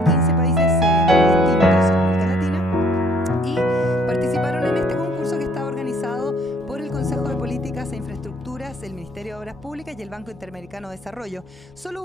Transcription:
0.06 1.59 E2 medium
0.57 0.84 E5 medium
0.82 1.07 G#5 loud
1.08 1.61 F#3 soft
1.08 1.61 G#3 soft
1.08 1.61 C#4 soft
1.08 1.61 E4 medium
1.08 1.58 B4 medium
1.08 1.58 C#5 medium
1.08 1.63 F#5 medium
1.60 3.25 F#2 medium
1.60 2.68 A#4 medium
1.60 2.68 C#5 medium
1.60 2.67 E5 medium
2.72 3.27 F#3 medium
2.72 3.27 A#3 soft
2.72 3.27 E4 medium
3.29 3.81 B2 soft
3.56 4.09 F#3 soft
3.56 4.32 D#4 soft
3.56 4.32 F#4 soft
3.56 4.06 B4 medium
3.83 4.34 B2 soft
4.08 4.60 F#3 soft
4.08 4.36 D#5 medium
4.35 4.90 B2 soft
4.35 4.61 F#5 medium
4.62 4.90 F#3 soft
4.62 6.19 E4 soft
4.62 6.19 G#4 soft
4.62 6.18 C#5 medium
4.91 5.50 C#3 soft
5.21 5.85 G#3 soft
5.52 6.20 C#3 soft
5.86 6.59 G#3 soft
6.22 7.00 C#3 soft
6.61 7.01 G#3 soft
6.90 9.94 C#2 soft
6.95 9.99 G#2 soft
7.00 10.04 E3 soft
7.06 10.10 B3 soft
7.10 10.14 G#4 soft
7.16 10.20 C#5 soft

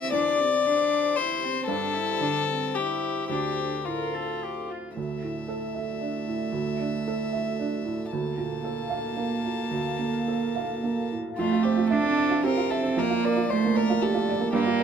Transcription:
0.00 0.12 E2 medium
0.00 0.75 E3 soft
0.00 0.15 C4 medium
0.00 1.67 D4 medium
0.00 3.30 G4 medium
0.00 4.97 C5 medium
0.00 0.12 E5 medium
0.12 1.63 E2 medium
0.12 0.41 D4 medium
0.12 1.18 D5 medium
0.40 0.67 C4 medium
0.65 1.68 D4 soft
0.65 1.18 D4 medium
1.16 1.45 E4 medium
1.16 1.66 C5 medium
1.44 1.70 C4 soft
1.67 3.25 G2 soft
1.67 4.93 D4 medium
1.67 1.95 D4 medium
1.67 2.76 A4 medium
1.93 2.23 E4 medium
2.20 3.29 D3 soft
2.20 2.47 D4 soft
2.48 2.78 C4 soft
2.75 3.31 E4 medium
2.75 3.28 G4 medium
3.29 4.93 D2 soft
3.29 3.80 D4 soft
3.29 3.87 G4 medium
3.29 4.98 A4 medium
3.85 4.97 A2 soft
3.85 4.69 F4 soft
3.85 4.16 A#4 medium
4.14 4.45 A4 soft
4.43 4.72 G4 soft
4.70 4.97 F4 soft
4.97 6.50 D2 soft
4.97 8.09 A3 soft
4.97 8.10 D4 soft
4.97 11.35 A4 soft
4.97 8.08 E5 soft
4.97 8.10 E5 soft
5.23 5.66 A2 soft
5.48 5.91 A4 soft
5.75 6.17 E5 soft
6.01 6.43 D4 soft
6.27 6.69 A2 soft
6.52 8.07 D2 soft
6.80 7.22 D4 soft
7.08 7.50 A4 soft
7.33 7.75 E5 soft
7.60 8.02 D4 soft
7.85 8.12 A2 soft
8.11 9.69 D2 soft
8.11 11.14 A#3 medium
8.11 11.39 A#3 medium
8.11 11.13 A5 medium
8.15 11.39 F5 medium
8.38 8.80 A#2 soft
8.64 9.06 A4 soft
8.90 9.33 F5 soft
9.17 9.61 A#3 soft
9.44 9.89 A#2 soft
9.71 11.33 D2 soft
9.99 10.44 A#3 soft
10.28 10.72 A4 soft
10.56 11.00 F5 soft
10.84 11.28 A#3 soft
11.11 11.38 A2 soft
11.37 12.94 F2 medium
11.37 14.83 F3 medium
11.37 11.92 A3 medium
11.37 12.93 C4 medium
11.37 11.64 F4 medium
11.37 12.93 E5 medium
11.52 11.73 F4 soft
11.62 11.89 G4 medium
11.62 11.86 C5 soft
11.77 11.99 F4 soft
11.90 12.46 D4 loud
11.90 12.43 A4 medium
11.90 12.12 E5 medium
12.04 12.26 C4 soft
12.17 12.39 E5 medium
12.31 12.52 F4 medium
12.44 13.00 C4 medium
12.44 12.57 G4 soft
12.44 12.72 A#4 medium
12.58 12.79 F4 medium
12.70 13.00 A4 medium
12.70 12.92 E5 medium
12.82 12.97 C4 soft
12.97 14.50 F2 medium
12.97 13.50 A#3 medium
12.97 14.83 D4 medium
12.97 13.26 A#4 medium
12.97 14.83 D5 medium
13.10 13.32 F4 medium
13.24 13.45 A#4 medium
13.24 13.51 D5 medium
13.37 13.58 F4 soft
13.50 14.26 A3 medium
13.50 13.77 C5 medium
13.50 13.71 D5 medium
13.65 13.84 A#3 soft
13.75 14.03 A#4 medium
13.75 13.96 D5 medium
13.90 14.10 F4 medium
14.02 14.15 G4 medium
14.02 14.53 A4 medium
14.15 14.36 F4 medium
14.29 14.49 D5 medium
14.40 14.53 A#3 medium
14.53 14.83 G2 medium
14.53 14.83 A#3 loud
14.53 14.83 G4 medium
14.66 14.83 F4 medium

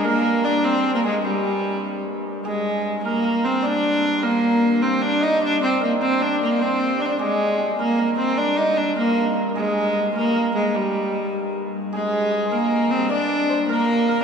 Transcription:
0.00 2.45 G2 medium
0.00 0.46 A#3 medium
0.00 1.03 G#4 medium
0.00 0.44 D5 medium
0.04 0.95 A#4 medium
0.04 0.42 A#4 medium
0.44 0.66 D4 medium
0.44 0.54 D5 medium
0.44 2.91 D5 medium
0.64 0.94 C4 medium
0.64 0.93 C5 medium
0.64 3.29 C5 medium
0.95 0.99 A#3 medium
0.95 1.04 A#4 medium
0.95 3.05 A#4 medium
1.03 1.23 G#3 medium
1.03 1.31 G#4 medium
1.03 1.15 G#4 medium
1.25 2.00 G3 medium
1.25 2.51 G4 medium
1.25 2.01 G4 medium
2.45 7.19 G2 medium
2.45 3.00 G#3 medium
2.45 5.48 G#4 medium
3.04 3.46 A#3 medium
3.04 3.24 A#4 medium
3.24 4.22 A#4 medium
3.43 3.67 C4 medium
3.43 4.16 C5 medium
3.62 4.25 D4 loud
3.62 5.01 D5 medium
4.16 4.82 C5 medium
4.23 4.83 A#3 loud
4.23 5.80 A#4 medium
4.82 5.03 C4 medium
4.82 5.61 C5 medium
5.01 5.24 D4 loud
5.01 5.26 D5 medium
5.20 5.42 D#4 loud
5.20 5.46 D#5 medium
5.40 5.62 D4 loud
5.40 6.20 D5 medium
5.61 5.81 C4 medium
5.61 6.01 C5 medium
5.80 5.92 A#3 medium
5.80 7.79 A#4 medium
6.01 6.23 C4 medium
6.01 6.59 C5 medium
6.20 6.41 D4 medium
6.20 6.98 D5 medium
6.43 6.64 A#3 medium
6.59 7.03 C4 medium
6.59 8.16 C5 medium
6.99 7.07 D4 medium
6.99 7.08 D5 medium
7.05 7.13 C4 medium
7.05 8.37 D5 medium
7.12 7.20 D4 medium
7.19 11.93 G2 medium
7.19 7.76 G#3 medium
7.19 7.58 G#4 medium
7.58 9.55 G#4 medium
7.79 8.16 A#3 medium
7.79 7.98 A#4 medium
7.99 8.96 A#4 medium
8.17 8.39 C4 medium
8.17 10.81 C5 medium
8.37 8.58 D4 medium
8.37 10.83 D5 medium
8.57 8.79 D#4 medium
8.77 8.96 D4 medium
8.96 9.38 A#3 medium
8.96 9.49 A#4 medium
9.49 10.15 A#4 medium
9.55 10.12 G#3 medium
9.55 10.80 G#4 medium
10.15 10.52 A#3 medium
10.15 10.35 A#4 medium
10.35 12.51 A#4 medium
10.55 10.77 G#3 medium
10.74 11.54 G3 medium
10.74 11.99 G4 medium
11.93 14.23 G2 medium
11.93 12.54 G#3 medium
11.93 12.31 G#4 medium
11.93 12.48 G#4 medium
12.31 14.23 G#4 medium
12.46 14.23 C5 medium
12.51 12.92 A#3 medium
12.51 13.11 A#4 medium
12.51 13.69 A#4 medium
12.91 13.11 C4 medium
13.10 13.66 D4 medium
13.10 13.49 D5 medium
13.10 14.23 D5 medium
13.50 13.58 C5 medium
13.69 14.22 A#3 loud
13.69 14.06 A#4 medium
13.69 14.08 A#4 medium
14.07 14.23 A#4 medium

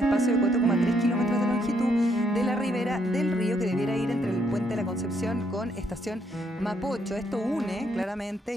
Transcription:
0.00 0.15 C#4 medium
0.15 0.64 B3 medium
0.64 1.10 F3 medium
0.64 1.13 A#3 medium
1.15 1.63 G#3 medium
1.64 2.14 A#3 medium
2.13 2.65 G#3 medium
2.66 3.72 F#3 medium
3.71 4.24 C#3 medium
4.23 4.76 A#2 medium
4.76 5.81 F#2 medium
6.32 6.56 E3 medium
6.58 6.83 F#3 medium
6.82 7.30 G3 medium
7.31 7.78 G#3 medium
7.77 8.03 A#3 medium

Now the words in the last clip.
espacio de 4,3 kilómetros de longitud de la ribera del río que debiera ir entre el puente de la Concepción con estación Mapocho. Esto une claramente